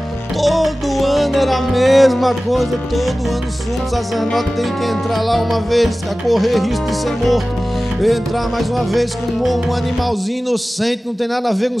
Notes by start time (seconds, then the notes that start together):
Already playing: G3 A#3
0.11 A#1 G3 G4 A#4, high bongo, high conga
0.29 G#1, high bongo, low bongo, high conga, high timbale, low timbale, short guiro
0.45 D#3 D#4 D#5, high bongo, high conga, high timbale, short guiro
0.64 high bongo, high conga, high timbale, long guiro
0.80 G#3 G4 G#4, high conga, high timbale
0.99 G#3 C4, high bongo, high conga, low timbale, short guiro
1.15 D#2 G3 G#3 A#3 G4 G#4, high conga, high timbale, short guiro
1.33 G#3 D4, high bongo, high conga, high timbale, long guiro
1.50 G#3 C4 G4 G#4, high conga
1.68 G2, high bongo, low bongo, high conga, high timbale, low timbale, short guiro
1.86 F3 G3 B3 F4 F5, high conga, high timbale, short guiro
2.03 F3 F4 F5, high bongo, high conga, long guiro
2.20 B3 B4 D5, high bongo, high conga
2.37 high bongo, high conga, high timbale, low timbale, short guiro
2.54 D2 F3 B3 D4 F4 F5, high conga, short guiro
2.72 high bongo, high conga, high timbale, long guiro
2.84 high bongo
2.89 D2 B3 B4 D5, high conga
2.95 low bongo
3.07 C2, high conga, high timbale, low timbale, short guiro
3.24 D#3 D#4 D#5, high conga, high timbale, short guiro
3.31 low bongo
3.42 high bongo, high timbale, long guiro
3.59 G3 G4 A#4, high conga, high timbale
3.77 G3 C4, high bongo, high conga, low timbale, short guiro
3.90 G2 F3 A3
3.94 G3 A#3 G4 A#4, high conga, high timbale, short guiro
4.12 A#3 D4, high bongo, high conga, high timbale, long guiro
4.28 G3 A#3 D4 G4 A#4, high conga
4.45 G2, high bongo, low bongo, high conga, high timbale, low timbale, short guiro
4.63 F3 G3 C#4 F4 F5, high conga, high timbale, short guiro
4.81 F3 F4 F5, high bongo, high conga, long guiro
4.98 A#3 A#4 C#5, high bongo, high conga
5.15 high bongo, high conga, high timbale, low timbale, short guiro
5.32 F#2 E3 F#3 A#3 E4 E5, high conga, short guiro
5.50 high bongo, high conga, high timbale, long guiro
5.66 F#2 A#3 A#4 C#5, high bongo, high conga
5.83 F2, high bongo, low bongo, high conga, high timbale, low timbale, short guiro
6.02 F3 F4 F5, high bongo, high conga, high timbale, short guiro
6.19 high bongo, high conga, high timbale, long guiro
6.36 G#3 G#4 C5, high conga, high timbale
6.53 G#3 C4, high bongo, high conga, low timbale, short guiro
6.69 C2 G#3 C4 D#4 G#4 C5, high conga, high timbale, short guiro
6.88 high bongo, high conga, high timbale, long guiro
7.05 G#3 A#3 D4 G#4 C5, high conga
7.21 G#1 G#3 C4, high bongo, low bongo, high conga, high timbale, low timbale, short guiro
7.39 F#3 G#3 B3 F#4 F#5, high conga, high timbale, short guiro
7.57 F#3 F#4 F#5, high bongo, high conga, long guiro
7.74 B3 B4 D#5, high bongo, high conga
7.91 high bongo, high conga, high timbale, low timbale, short guiro
8.07 F1 F3 F4 F5, low conga, short guiro
8.25 high bongo, low conga, high timbale, long guiro
8.42 A1 A3 A4 C5, high bongo, high timbale
8.59 A#1, high bongo, low bongo, low conga, low timbale, short guiro
8.76 F3 F4 F5, high bongo, low conga, low timbale, short guiro
8.93 high bongo, high conga, high timbale, long guiro
9.11 A#3 A4 A#4, high conga, high timbale
9.28 A3, high bongo, high conga, low timbale, short guiro
9.45 F2 F3 A#3 F4 F5, high conga, high timbale, short guiro
9.63 high bongo, high conga, low conga, high timbale, long guiro
9.80 A#3 A4 A#4, high conga, low conga
9.97 F2, high bongo, low bongo, high conga, high timbale, low timbale, short guiro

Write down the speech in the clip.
Todo ano era a mesma coisa, todo ano o sumo sacerdote tem que entrar lá uma vez, correr risco de ser morto, entrar mais uma vez com um animalzinho inocente, não tem nada a ver com o